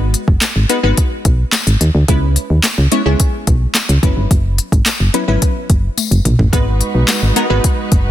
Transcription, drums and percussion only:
0.14 closed hi-hat
0.28 kick
0.41 snare, clap, closed hi-hat, tambourine
0.69 closed hi-hat
0.97 kick, closed hi-hat
1.25 kick, closed hi-hat
1.52 snare, clap, closed hi-hat, tambourine
1.67 closed hi-hat
1.81 closed hi-hat
2.08 kick, closed hi-hat
2.36 closed hi-hat
2.63 snare, clap, closed hi-hat, tambourine
2.92 closed hi-hat
3.20 kick, closed hi-hat
3.47 kick, closed hi-hat
3.75 snare, clap, closed hi-hat, tambourine
3.89 closed hi-hat
4.03 kick, closed hi-hat
4.31 kick, closed hi-hat
4.58 closed hi-hat
4.72 kick, closed hi-hat
4.86 snare, clap, closed hi-hat, tambourine
5.14 closed hi-hat
5.42 kick, closed hi-hat
5.70 kick, closed hi-hat
5.97 closed hi-hat, high tom, tambourine
6.12 closed hi-hat
6.25 closed hi-hat, mid tom
6.39 floor tom
6.53 kick, closed hi-hat
6.81 closed hi-hat
7.08 snare, clap, closed hi-hat, tambourine
7.36 closed hi-hat
7.64 kick, closed hi-hat
7.92 kick, closed hi-hat

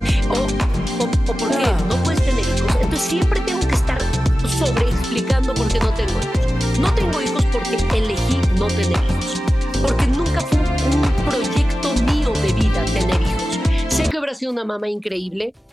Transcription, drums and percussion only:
0.09 kick, closed hi-hat, shaker
0.22 closed hi-hat, shaker
0.35 clap, open hi-hat
0.48 closed hi-hat, shaker
0.61 kick, clap, closed hi-hat, shaker
0.74 closed hi-hat, high conga, low conga, shaker
0.87 open hi-hat
1.00 closed hi-hat, high conga, shaker
1.13 kick, closed hi-hat, shaker
1.26 closed hi-hat, shaker
1.39 open hi-hat
1.52 closed hi-hat, shaker
1.65 kick, clap, closed hi-hat, shaker
1.79 closed hi-hat, high conga, shaker
1.91 open hi-hat
2.05 closed hi-hat, low conga, shaker
2.17 kick, closed hi-hat, crash, shaker
2.31 closed hi-hat, shaker
2.43 open hi-hat
2.57 closed hi-hat, shaker
2.70 kick, clap, closed hi-hat, shaker
2.83 closed hi-hat, high conga, low conga, shaker
2.96 open hi-hat
3.09 closed hi-hat, high conga, shaker
3.22 kick, closed hi-hat, shaker
3.35 closed hi-hat, shaker
3.48 open hi-hat
3.61 closed hi-hat, shaker
3.74 kick, clap, closed hi-hat, shaker
3.87 closed hi-hat, shaker
4.00 open hi-hat
4.13 closed hi-hat, high conga, low conga, shaker
4.26 kick, closed hi-hat, shaker
4.39 closed hi-hat, shaker
4.52 open hi-hat
4.65 closed hi-hat, shaker
4.78 kick, clap, closed hi-hat, shaker
4.91 closed hi-hat, high conga, low conga, shaker
5.04 open hi-hat
5.17 closed hi-hat, high conga, shaker
5.30 kick, closed hi-hat, shaker
5.43 closed hi-hat, shaker
5.56 open hi-hat
5.70 closed hi-hat, shaker
5.82 kick, clap, closed hi-hat, shaker
5.96 closed hi-hat, shaker
6.08 open hi-hat
6.22 closed hi-hat, low conga, shaker
6.35 kick, closed hi-hat, shaker
6.48 closed hi-hat, shaker
6.61 open hi-hat
6.74 closed hi-hat, shaker
6.87 kick, clap, closed hi-hat, shaker
7.00 closed hi-hat, high conga, low conga, shaker
7.13 open hi-hat
7.25 closed hi-hat, high conga, shaker
7.39 kick, closed hi-hat, shaker
7.52 closed hi-hat, shaker
7.65 open hi-hat
7.78 closed hi-hat, shaker
7.91 kick, clap, closed hi-hat, shaker
8.05 closed hi-hat, shaker
8.17 open hi-hat
8.31 closed hi-hat, high conga, low conga, shaker
8.43 kick, closed hi-hat, shaker
8.57 closed hi-hat, shaker
8.69 open hi-hat
8.83 closed hi-hat, shaker
8.95 kick, clap, closed hi-hat, shaker
9.09 closed hi-hat, high conga, low conga, shaker
9.21 open hi-hat
9.35 closed hi-hat, high conga, shaker
9.48 kick, closed hi-hat, shaker
9.61 closed hi-hat, shaker
9.74 open hi-hat
9.87 closed hi-hat, shaker
10.00 kick, clap, closed hi-hat, shaker
10.13 closed hi-hat, shaker
10.26 open hi-hat
10.39 closed hi-hat, low conga, shaker
10.52 kick, closed hi-hat, shaker
10.66 closed hi-hat, shaker
10.78 open hi-hat
10.92 closed hi-hat, shaker
11.04 kick, clap, closed hi-hat, shaker
11.18 closed hi-hat, high conga, low conga, shaker
11.31 open hi-hat
11.43 closed hi-hat, high conga, shaker
11.56 kick, closed hi-hat, shaker
11.70 closed hi-hat, shaker
11.83 open hi-hat
11.96 closed hi-hat, shaker
12.08 kick, clap, closed hi-hat, shaker
12.22 closed hi-hat, shaker
12.35 open hi-hat
12.48 closed hi-hat, high conga, low conga, shaker
12.61 kick, closed hi-hat, shaker
12.74 closed hi-hat, shaker
12.87 open hi-hat
13.00 closed hi-hat, shaker
13.13 kick, clap, closed hi-hat, shaker
13.25 closed hi-hat, high conga, low conga, shaker
13.39 open hi-hat
13.52 closed hi-hat, high conga, shaker
13.65 kick, closed hi-hat, shaker
13.78 closed hi-hat, shaker
13.91 open hi-hat
14.04 closed hi-hat, shaker

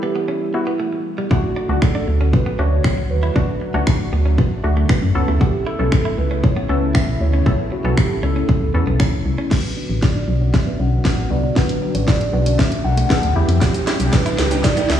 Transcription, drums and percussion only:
1.31 kick
1.82 finger snap, kick
2.33 kick
2.84 finger snap, kick
3.36 kick
3.87 finger snap, kick
4.38 kick
4.89 finger snap, kick
5.41 kick
5.92 finger snap, kick
6.44 kick
6.95 finger snap, kick
7.46 kick
7.98 finger snap, kick
8.49 kick
9.00 finger snap, kick
9.51 kick, snare, crash
10.02 kick, snare
10.54 kick, snare
11.05 kick, snare
11.56 kick, snare
11.69 closed hi-hat
11.95 closed hi-hat
12.08 kick, snare
12.21 closed hi-hat
12.46 closed hi-hat
12.59 kick, snare
12.72 closed hi-hat
12.97 closed hi-hat
13.10 kick, snare
13.23 closed hi-hat
13.49 closed hi-hat
13.61 kick, snare, shaker
13.74 closed hi-hat, shaker
13.87 snare, shaker
14.00 closed hi-hat, shaker
14.13 kick, snare, shaker
14.26 closed hi-hat, shaker
14.38 snare, shaker
14.51 closed hi-hat, shaker
14.64 kick, snare, shaker
14.77 closed hi-hat, shaker
14.90 snare, shaker

